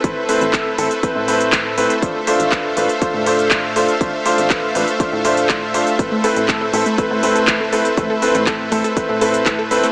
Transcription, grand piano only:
\new Staff \with { instrumentName = "Grand piano" } { \time 4/4 \key a \minor \tempo 4 = 121 <a c' e' b'>8 <a c' e' b'>8 <a c' e' a'>8 <a c' e' a'>8 <a c' e' b'>8 <a c' e' b'>8 <a c' e'>8 <a c' e' b'>8 | <a d' f' c''>8 <a d' f' c''>8 <a d' f' b'>8 <a d' f' b'>8 <a d' f' c''>8 <a d' f' c''>8 <a d' f' c''>8 <a d' f' c''>8 | <a d' f' c''>8 <a d' f' c''>8 <a d' f' b'>8 <a d' f' b'>8 <a d' f' c''>8 <a d' f' c''>8 <a d' f' c''>8 <a d' f' c''>8 | <a c' e' b'>8 <a c' e' b'>8 <a c' e' a'>8 <a c' e' a'>8 <a c' e' b'>8 <a c' e' b'>8 a8 <a c' e' b'>8 |
<a c' e' b'>8 <a c' e' b'>8 <a c' e' a'>8 <a c' e' a'>8 <a c' e' b'>8 <a c' e' b'>8 <a c' e' b'>8 <a c' e' b'>8 | }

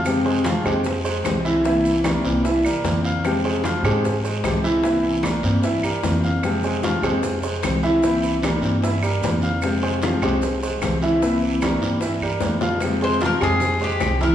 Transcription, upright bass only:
\new Staff \with { instrumentName = "Upright bass" } { \clef bass \time 4/4 \key f \minor \tempo 4 = 150 f,4. f,4. c,4~ | c,4. c,4 e,8 f,4~ | f,4. aes,4. c,4~ | c,4. g,4 g,8 f,4~ |
f,4. f,4. c,4~ | c,4. g,4. f,4~ | f,4. c,4. c,4~ | c,4. g,4 g,8 f,4~ |
f,4. f,4. c,4 | }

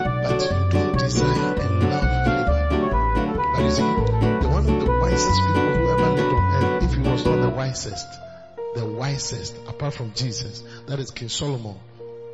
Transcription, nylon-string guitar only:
\new Staff \with { instrumentName = "Nylon-string guitar" } { \time 11/8 \key b \minor \tempo 4 = 138 r8 <d fis b d' fis'>8 r8 <d fis b d' fis'>8 r8 <d fis b d' fis'>8 <d fis b d' fis'>8 r8 <d fis b d' fis'>8 r8 <d fis b d' fis'>8 | r8 <d fis a d' fis'>8 r8 <d fis a d' fis'>8 r8 <d fis a d' fis'>8 <d fis a d' fis'>8 r8 <d fis a d' fis'>8 r8 <d fis a d' fis'>8 | r8 <d fis b d' fis'>8 r8 <d fis b d' fis'>8 r8 <d fis b d' fis'>8 <d fis b d' fis'>8 r8 <d fis b d' fis'>8 r8 <d fis b d' fis'>8 | <fis b d' fis'>8 r1 r4 | }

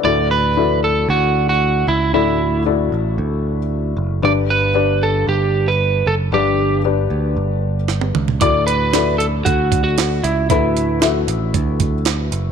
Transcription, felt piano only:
<<
  \new Staff \with { instrumentName = "Felt piano" } { \time 4/4 \key d \major \tempo 4 = 115 << { b'16 r2. r8. | r1 | r1 | r1 |
r1 | r1 | } \\ { <e' fis' a' d''>4 <e' fis' a' d''>4.~ <e' fis' a' d''>16 r4 r16 | <e' fis' a' d''>4 <e' fis' a' d''>4.~ <e' fis' a' d''>16 r4 r16 | <d' g' b' d''>4 <d' g' b' d''>4.~ <d' g' b' d''>16 r4 r16 | <d' g' b' d''>4 <d' g' b' d''>4.~ <d' g' b' d''>16 r4 r16 |
<e' fis' a' d''>4 <e' fis' a' d''>4.~ <e' fis' a' d''>16 r4 r16 | <e' fis' a' b'>4 <e' fis' a' e''>4.~ <e' fis' a' e''>16 r4 r16 | } >> }
  \new Staff \with { instrumentName = "Felt piano" } { \clef bass \time 4/4 \key d \major a,4. r2 r8 | a,4. r2 r8 | <g, d>4. r2 r8 | <g, d>4. r2 r8 |
a,4. r2 r8 | a,4. r2 r8 | }
>>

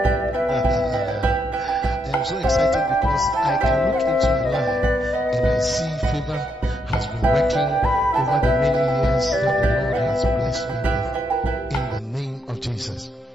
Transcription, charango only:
\new Staff \with { instrumentName = "Charango" } { \time 4/4 \key e \minor \tempo 4 = 100 <e' g' b' e'' g''>8 <e' b' e'' g''>16 <e' b' g''>16 <e' b' e'' g''>8 <e' b' e'' g''>16 <e' b' g''>16 <e' g' b' e'' g''>8 <e' b' e'' g''>16 <e' b' g''>16 <e' b' e'' g''>8 <e' b' e'' g''>16 <e' b' g''>16 | <e' g' c'' e'' g''>8 <e' c'' e'' g''>16 <e' c'' g''>16 <e' c'' e'' g''>8 <e' c'' e'' g''>16 <e' c'' g''>16 <e' g' c'' e'' g''>8 <e' c'' e'' g''>16 <e' c'' g''>16 <e' c'' e'' g''>8 <e' c'' e'' g''>16 <e' c'' g''>16 | <b' fis''>8 <b' dis'' fis''>16 <dis'' fis''>16 <b' dis'' fis''>8 <b' dis'' fis''>16 <dis'' fis''>16 <b' dis'' fis''>8 <b' dis'' fis''>16 <dis'' fis''>16 <b' dis'' fis''>8 <b' dis'' fis''>16 <dis'' fis''>16 | <e' g' b' e'' g''>8 <e' b' e'' g''>16 <e' b' g''>16 <e' b' e'' g''>8 <e' b' e'' g''>16 <e' b' g''>16 <e' g' b' e'' g''>8 <e' b' e'' g''>16 <e' b' g''>16 <e' b' e'' g''>8 <e' b' e'' g''>16 <e' b' g''>16 |
<e' g' b' e'' g''>8 <e' b' e'' g''>16 <e' b' g''>16 <e' b' e'' g''>8 <e' b' e'' g''>16 <e' b' g''>16 <e' g' b' e'' g''>8 <e' b' e'' g''>16 <e' b' g''>16 <e' b' e'' g''>8 <e' b' e'' g''>16 <e' b' g''>16 | }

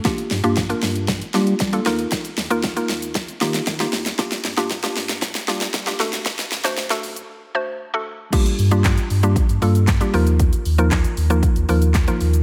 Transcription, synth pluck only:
\new Staff \with { instrumentName = "Synth pluck" } { \time 4/4 \key g \minor \tempo 4 = 116 <bes d' f' g'>8 r16 <bes d' f' g'>16 r16 <bes d' f' bes'>4 r16 <bes d' f' g'>8 r16 <bes d' f' a'>16 <bes ees' f' bes'>8~ | <bes ees' f' bes'>8 r16 <bes ees' f' bes'>16 r16 <bes ees' f' bes'>4 r16 <bes ees' f' g'>8 r16 <bes ees' f' g'>8 r16 | <bes d' f' g'>8 r16 <bes d' f' g'>16 r16 <bes d' f' g'>4 r16 <bes d' f' g'>8 r16 <bes d' f' g'>16 <a d' fis' a'>8~ | <a d' fis' a'>8 r16 <a d' fis' c''>16 r16 <a d' fis' a'>4 r16 <a d' fis' c''>8 r16 <a d' fis' a'>8 r16 |
<g bes d' f' g'>8 r16 <g bes d' f' g'>8. r16 <g bes d' f' g'>8 r16 <g bes d' f' a'>8 r16 <g bes d' f' g'>16 <f bes ees' f' bes'>8~ | <f bes ees' f' bes'>8 r16 <f bes ees' f' bes'>8. r16 <f bes ees' f' bes'>8 r16 <f bes ees' f' bes'>8 r16 <f bes ees' f' bes'>8 r16 | }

